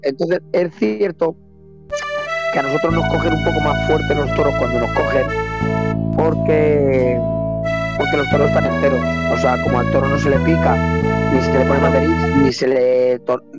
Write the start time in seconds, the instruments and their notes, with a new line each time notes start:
1.92 accordion D5
2.27 accordion E5
2.90 picked electric bass A1, twelve-string acoustic guitar A2 E3 A3 C#4 E4, accordion F#5
3.57 twelve-string acoustic guitar E3 A3 C#4
3.61 twelve-string acoustic guitar E4
3.91 twelve-string acoustic guitar C#4 E4
3.95 twelve-string acoustic guitar A3
4.26 twelve-string acoustic guitar A2 E3 A3 C#4 E4, accordion E5
4.93 twelve-string acoustic guitar E3 A3 C#4 E4, accordion C#5
5.26 twelve-string acoustic guitar E4, accordion A4
5.30 twelve-string acoustic guitar A3
5.60 picked electric bass A1, twelve-string acoustic guitar A2 E3 A3 C#4 E4
6.29 twelve-string acoustic guitar E3 A3 C#4 E4
6.63 twelve-string acoustic guitar A3 C#4 E4
6.99 twelve-string acoustic guitar A2 E3 A3 C#4 E4
7.64 twelve-string acoustic guitar E3 A3 C#4 E4, accordion E5
7.99 twelve-string acoustic guitar A3 C#4 E4, accordion F#5
8.31 picked electric bass A1, twelve-string acoustic guitar A2 E3 A3 C#4 E4, accordion E5
8.65 picked electric bass E2, accordion C#5
8.99 twelve-string acoustic guitar E3 A3 C#4 E4, accordion E5
9.34 twelve-string acoustic guitar A3 C#4 E4
9.66 picked electric bass A1, accordion C#5
10.00 twelve-string acoustic guitar A3 C#4 E4, accordion C#5
10.34 picked electric bass E2, twelve-string acoustic guitar E3 A3 C#4 E4, accordion B4
10.68 accordion A4
11.01 picked electric bass A1, twelve-string acoustic guitar A2 E3 A3 C#4 E4, accordion A4
11.35 picked electric bass E2
11.68 twelve-string acoustic guitar E3 A3 C#4 E4
12.02 twelve-string acoustic guitar A3 C#4 E4
12.36 picked electric bass A1